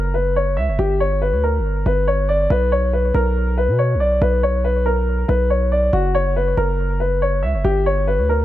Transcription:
Already playing: 808-style bass F#1, grand piano A#4
0.14 grand piano B4
0.36 grand piano C#5
0.57 808-style bass C#2, grand piano E5
0.68 808-style bass F#1
0.79 808-style bass G1, grand piano G4
1.00 grand piano C#5
1.22 grand piano B4
1.32 808-style bass D2
1.44 grand piano A#4
1.59 808-style bass G1
1.86 808-style bass G1, grand piano B4
2.08 grand piano C#5
2.29 grand piano D5
2.50 808-style bass B1, grand piano B4
2.72 grand piano C#5
2.93 grand piano B4
3.14 808-style bass B1, grand piano A#4
3.58 grand piano B4
3.68 808-style bass B2
3.79 grand piano C#5
3.95 808-style bass B1
4.00 grand piano D5
4.22 808-style bass B1, grand piano B4
4.43 grand piano C#5
4.64 grand piano B4
4.86 grand piano A#4
5.28 808-style bass B1, grand piano B4
5.50 grand piano C#5
5.72 grand piano D5
5.93 808-style bass F#1, grand piano F#4
6.15 grand piano C#5
6.36 grand piano B4
6.57 808-style bass F#1, grand piano A#4
7.00 grand piano B4
7.22 grand piano C#5
7.43 808-style bass C#2, grand piano E5
7.54 808-style bass F#1
7.64 808-style bass G1, grand piano G4
7.86 grand piano C#5
8.07 grand piano B4
8.18 808-style bass D2
8.29 grand piano A#4

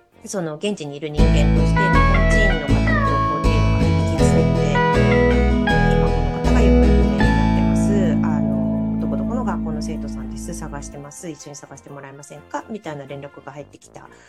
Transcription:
1.17 upright bass A1, steel-string acoustic guitar A2 E3 A3 C#4 E4
1.56 steel-string acoustic guitar E3 A3 C#4 E4
1.76 clean electric guitar B4
1.93 upright bass E1, steel-string acoustic guitar A2 E3 A3 C#4 E4, clean electric guitar C#5
2.14 clean electric guitar E5
2.31 steel-string acoustic guitar E3 A3 C#4 E4, clean electric guitar E5
2.49 steel-string acoustic guitar A3 C#4 E4, clean electric guitar F#5
2.68 upright bass A1, steel-string acoustic guitar A2 E3 A3 C#4 E4, clean electric guitar E5
2.86 steel-string acoustic guitar A3 C#4 E4, clean electric guitar C#5
3.05 steel-string acoustic guitar E3 A3 C#4 E4
3.44 upright bass G#1, steel-string acoustic guitar E3 A3 C#4 E4
3.80 upright bass F#1, steel-string acoustic guitar E3 A3 C#4 E4
3.99 steel-string acoustic guitar A3 C#4 E4
4.18 upright bass E1, steel-string acoustic guitar E2 B2 E3 G#3 B3 E4
4.37 steel-string acoustic guitar E3 G#3 B3 E4
4.55 steel-string acoustic guitar E3 G#3 B3 E4
4.75 clean electric guitar B4
4.93 upright bass B1, steel-string acoustic guitar E2 B2 E3 G#3 B3 E4, clean electric guitar C#5
5.11 clean electric guitar E5
5.30 steel-string acoustic guitar E3 G#3 B3 E4, clean electric guitar F#5
5.50 steel-string acoustic guitar E3 G#3 B3 E4
5.67 upright bass E1, steel-string acoustic guitar E2 B2 E3 G#3 B3 E4, clean electric guitar G#5
6.06 steel-string acoustic guitar E3 G#3 B3 E4
6.44 upright bass B1, steel-string acoustic guitar E2 B2 E3 G#3 B3 E4
6.83 steel-string acoustic guitar E3 G#3 B3 E4
7.01 steel-string acoustic guitar E3 G#3 B3 E4
7.18 upright bass A1, steel-string acoustic guitar A2 E3, clean electric guitar A5
7.23 steel-string acoustic guitar A3 C#4 E4

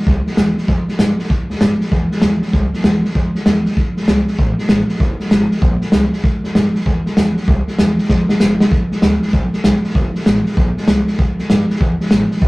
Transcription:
0.02 snare
0.07 upright bass C2, kick, snare
0.26 muted upright bass stroke, snare
0.32 snare
0.37 upright bass E2, snare, hi-hat pedal
0.57 muted upright bass stroke, snare
0.63 snare
0.68 upright bass F2, kick, snare
0.88 muted upright bass stroke, snare
0.99 upright bass G2, snare, hi-hat pedal
1.19 muted upright bass stroke, snare
1.25 snare
1.30 upright bass C2, kick, snare
1.50 upright bass E2, snare
1.55 snare
1.61 upright bass G2, snare, hi-hat pedal
1.80 muted upright bass stroke, snare
1.86 snare
1.92 upright bass E2, kick, snare
2.12 muted upright bass stroke, snare
2.17 snare
2.22 upright bass E2, snare, hi-hat pedal
2.42 muted upright bass stroke, snare
2.47 snare
2.53 upright bass C2, kick, snare
2.74 muted upright bass stroke, snare
2.79 snare
2.84 upright bass E2, snare, hi-hat pedal
3.04 muted upright bass stroke, snare
3.10 snare
3.15 upright bass F2, kick, snare
3.35 muted upright bass stroke, snare
3.46 upright bass E2, snare, hi-hat pedal
3.65 muted upright bass stroke, snare
3.71 snare
3.77 upright bass F1, kick, snare
3.97 upright bass A1, snare
4.03 snare
4.08 upright bass C2, snare, hi-hat pedal
4.28 snare
4.33 snare
4.38 upright bass A1, kick, snare
4.58 snare
4.64 snare
4.69 upright bass A1, snare, hi-hat pedal
4.89 muted upright bass stroke, snare
4.95 snare
5.00 upright bass F1, kick, snare
5.20 muted upright bass stroke, snare
5.26 snare
5.31 upright bass G#1, snare, hi-hat pedal
5.51 snare
5.57 snare
5.62 upright bass A#1, kick, snare
5.81 muted upright bass stroke, snare
5.92 upright bass C2, snare, hi-hat pedal
6.13 muted upright bass stroke, snare
6.18 snare
6.24 upright bass C2, kick, snare
6.44 upright bass E2, snare
6.55 upright bass G2, snare, hi-hat pedal
6.75 muted upright bass stroke, snare
6.80 snare
6.86 upright bass E2, kick, snare
7.06 muted upright bass stroke, snare
7.17 upright bass E2, snare, hi-hat pedal
7.37 muted upright bass stroke, snare
7.43 snare
7.48 upright bass C2, kick, snare
7.68 muted upright bass stroke, snare
7.79 upright bass E2, snare, hi-hat pedal
7.98 muted upright bass stroke, snare
8.04 snare
8.09 upright bass F2, kick, snare
8.29 muted upright bass stroke, snare
8.40 upright bass F1, snare, hi-hat pedal
8.60 muted upright bass stroke, snare
8.71 upright bass G1, kick, snare
8.92 upright bass B1, snare
9.02 upright bass D2, snare, hi-hat pedal
9.22 muted upright bass stroke, snare
9.28 snare
9.33 upright bass B1, kick, snare
9.53 muted upright bass stroke, snare
9.64 upright bass B1, snare, hi-hat pedal
9.84 muted upright bass stroke, snare
9.90 snare
9.95 upright bass F1, kick, snare
10.15 snare
10.21 snare
10.26 upright bass A1, snare, hi-hat pedal
10.46 muted upright bass stroke, snare
10.52 snare
10.57 upright bass A#1, kick, snare
10.77 muted upright bass stroke, snare
10.82 snare
10.88 upright bass C2, snare, hi-hat pedal
11.07 muted upright bass stroke, snare
11.14 snare
11.19 upright bass C2, kick, snare
11.39 upright bass E2, snare
11.50 upright bass G2, snare, hi-hat pedal
11.70 muted upright bass stroke, snare
11.76 snare
11.81 upright bass E2, kick, snare
12.00 muted upright bass stroke, snare
12.06 snare
12.11 upright bass A1, snare, hi-hat pedal
12.31 muted upright bass stroke, snare
12.37 snare
12.42 upright bass G1, kick, snare

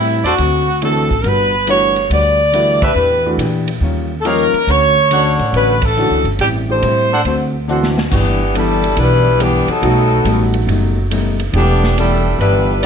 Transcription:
Already playing: upright bass A2, hollow-body jazz guitar A2 G3 C4, saxophone section E4
0.00 hollow-body jazz guitar E4
0.23 upright bass E2, trumpet section D4 A4 C5 D5, saxophone section F#4, ride
0.38 upright bass D2, hollow-body jazz guitar D3 A3 C4 F#4, ride
0.82 hollow-body jazz guitar D3 A3 C4 F#4, grand piano E3 A3 D4 F#4, saxophone section A4, hi-hat pedal, ride
1.10 upright bass A1, kick
1.21 upright bass G1, hollow-body jazz guitar G3, saxophone section A#4, ride
1.26 hollow-body jazz guitar D4 F#4 B4, saxophone section B4
1.67 grand piano E3 A3 D4 F#4, hollow-body jazz guitar G3 D4 F#4 B4, saxophone section C#5, hi-hat pedal, ride
1.96 ride
2.10 upright bass D2, hollow-body jazz guitar G3 D4 F#4 B4, saxophone section D5, ride
2.52 grand piano E3 A3 D4 E4, hollow-body jazz guitar G3 D4 F#4 B4, hi-hat pedal, ride
2.81 trumpet section D4 G4 B4 E5, saxophone section B4, kick, ride
2.95 upright bass E2, hollow-body jazz guitar E3 D4 G4 B4
3.26 grand piano E3 A3 D4 F#4
3.38 upright bass A#2, hollow-body jazz guitar E3 D4 G4 B4, hi-hat pedal, ride
3.68 ride
3.80 upright bass D#2, hollow-body jazz guitar D#3 G3 C#4 F4
4.21 hollow-body jazz guitar D#3, grand piano F3, trumpet section D#4 G4 C#5 F5, saxophone section A4, hi-hat pedal, ride
4.25 hollow-body jazz guitar G3 C#4 F4, grand piano A#3 D#4 A#4, saxophone section A#4
4.53 muted upright bass stroke, ride
4.67 upright bass D2, hollow-body jazz guitar D3 A3 C#4 F#4, saxophone section C#5, ride
5.11 hollow-body jazz guitar D3 A3 C#4 F#4, trumpet section D4 A4 C#5 F#5, hi-hat pedal, ride
5.39 upright bass A2, ride
5.53 upright bass A1, hollow-body jazz guitar D3 A3 C#4, saxophone section B4, ride
5.57 hollow-body jazz guitar F#4
5.82 saxophone section A4, kick, ride
5.96 hollow-body jazz guitar D3 A3 C#4 F#4, grand piano E3 A3 D4 F#4, hi-hat pedal
6.10 upright bass C#2
6.24 upright bass G1, ride
6.39 upright bass A1, hollow-body jazz guitar A2 G3 C4, saxophone section G4, ride
6.43 hollow-body jazz guitar E4
6.69 grand piano E3 A3 D4 G4, saxophone section C5
6.82 upright bass A2, hollow-body jazz guitar A2 G3 C4 E4, hi-hat pedal, ride
7.11 trumpet section D4 A4 C5 F#5
7.24 upright bass D2, hollow-body jazz guitar D3 A3 C4 F#4, ride
7.68 hollow-body jazz guitar D3 A3 C4 F#4, grand piano E3 A3 D4 F#4, trumpet section D4 A4 C5 F#5, hi-hat pedal
7.83 snare
7.98 snare
8.10 upright bass G1, hollow-body jazz guitar G2 E3, saxophone section E3 B3 D4 F#4 G4, kick, crash
8.14 hollow-body jazz guitar B3 D4
8.54 hollow-body jazz guitar G2 E3 B3 D4, saxophone section G3 D4 E4 A4, hi-hat pedal, ride
8.84 ride
8.97 upright bass B1, hollow-body jazz guitar G2 E3 B3 D4, saxophone section G3 D4 E4 B4, ride
9.39 hollow-body jazz guitar G2 E3 B3 D4, saxophone section E3 B3 D4 G4, hi-hat pedal, ride
9.68 saxophone section F#3 B3 D#4 A4, muted upright bass stroke, ride
9.82 upright bass B1, hollow-body jazz guitar B2 G3 A3 D#4, grand piano F#3 A3 D#4 F#4, ride
10.24 upright bass A1, hollow-body jazz guitar B2 G3 A3 D#4, hi-hat pedal, ride
10.54 ride
10.67 upright bass F#1, hollow-body jazz guitar B2 G3 A3, ride
10.71 hollow-body jazz guitar D#4
11.10 hollow-body jazz guitar B2 G3 A3 D#4, hi-hat pedal, ride
11.40 ride
11.52 upright bass E1, hollow-body jazz guitar E3 B3 D4 G4, grand piano E3 A3 D4 G4, saxophone section B3 D4, ride
11.56 saxophone section E3 G4
11.84 snare
11.97 hollow-body jazz guitar E3 B3 D4 G4, saxophone section G3 D4 E4 A4, hi-hat pedal, ride
12.39 upright bass G1, hollow-body jazz guitar E3 B3 D4, saxophone section G3 D4 E4 B4, ride
12.43 hollow-body jazz guitar G4

